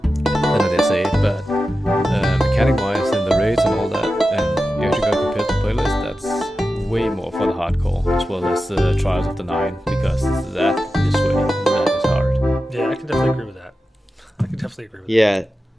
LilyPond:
<<
  \new Staff \with { instrumentName = "Five-string banjo" } { \time 3/4 \key g \major \tempo 4 = 165 r8 b'16 a'16 b'8 c''8 d''8. a'16 | b'2~ b'8 a'8 | \key c \major g'8 c''4 b'8 c''8 d''8 | e''8. e''16 a'8. c''16 b'8 e''8 |
c''8 d''4 c''16 e''16 d''8. c''16 | b'8. a'16 g'4 r8 a'8 | g'2.~ | g'2. |
g'2. | c''2 r8 a'8 | g'8 c''4 b'8 c''8 d''8 | c''2~ c''8 r8 |
c''8 r2 r8 | }
  \new Staff \with { instrumentName = "Accordion" } { \time 3/4 \key g \major r4 <a d' fis'>8 r8 <a d' fis'>8 r8 | r4 <b d' g'>8 r8 <b d' g'>8 r8 | \key c \major r4 <c' e' g'>8 r8 <c' e' g'>8 r8 | r4 <b e' a'>8 r8 <b e' a'>8 r8 |
r4 <a d' fis'>8 r8 <a d' fis'>8 r8 | r4 <b d' g'>8 r8 <b d' g'>8 r8 | r4 <c' e' a'>8 r8 <c' e' a'>8 r8 | r4 <c' f' a'>8 r8 <c' f' a'>8 r8 |
r4 <b d' g'>8 r8 <b d' g'>8 r8 | r4 <c' e' g'>8 r8 <c' e' g'>8 r8 | r4 <b d' g'>8 r8 <b d' g'>8 r8 | r4 <c' e' g'>8 r8 <c' e' g'>8 r8 |
<c' e' g'>8 r2 r8 | }
  \new Staff \with { instrumentName = "Upright bass" } { \clef bass \time 3/4 \key g \major d,2 r4 | g,,8 r4 g,,8 a,,8 b,,8 | \key c \major c,2 r4 | a,,2 r4 |
d,2 r4 | g,,2 r4 | a,,2 r4 | f,,2 r4 |
g,,2 r4 | c,2 r4 | g,,2 r4 | c,2 r4 |
c,8 r2 r8 | }
>>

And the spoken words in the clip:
Then I dare say it, but uh, mechanic wise in the raids and all that, and you actually got a competitive playlist. That's way more for the hardcore as well as the Trials of the Nine because that is sweaty. That is hard. Yeah, I can definitely agree with that. I can definitely agree with Yeah,